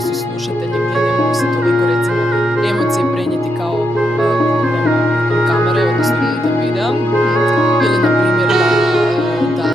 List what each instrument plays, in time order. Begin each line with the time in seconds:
Already playing: string section C#3 A#3 G#4
0.03 bass clarinet A#2, felt piano F4
0.49 felt piano G#4
0.72 felt piano G#4, oboe C5
0.95 felt piano G#4, oboe C#5
1.18 felt piano D#4
1.40 felt piano C#4, oboe C5
1.57 oboe C5
1.62 felt piano F4, oboe A#4
2.09 felt piano G#4, oboe C5
2.32 felt piano G#4, oboe A#4
2.56 felt piano G#4, oboe C5
2.79 felt piano D#4, oboe C#5
3.03 felt piano C#4
3.26 bass clarinet A#2, string section D#3 A#3 G#4, felt piano D#4
3.51 glockenspiel A#5
3.72 felt piano G#4
3.95 felt piano G#4, oboe C5
4.17 felt piano G#4, oboe C#5
4.40 felt piano D#4
4.62 felt piano C#4, oboe C5
4.85 felt piano D#4, oboe A#4
5.30 felt piano G#4, oboe A#4, glockenspiel D#6
5.47 glockenspiel F#6
5.53 felt piano G#4, oboe G#4
5.65 glockenspiel G#6
5.76 oboe F#4, felt piano G#4
5.98 felt piano D#4, oboe A#4
6.20 felt piano C#4
6.43 bass clarinet A#2, felt piano D#4
6.88 felt piano G#4, glockenspiel A#5
7.07 glockenspiel D#6
7.12 felt piano G#4, oboe C5
7.22 glockenspiel F6
7.35 felt piano G#4, oboe C#5
7.57 felt piano D#4, glockenspiel C6
7.73 glockenspiel D#6
7.80 felt piano C#4, oboe C5
8.03 felt piano D#4, oboe A#4
8.48 viola F#4, felt piano G#4
8.71 felt piano G#4
8.94 viola F4, felt piano G#4, glockenspiel C#6
9.18 felt piano D#4, viola D#4
9.40 felt piano C#4
9.64 bass clarinet A#2, string section C#3 A#3 G#4, felt piano D#4, oboe A#4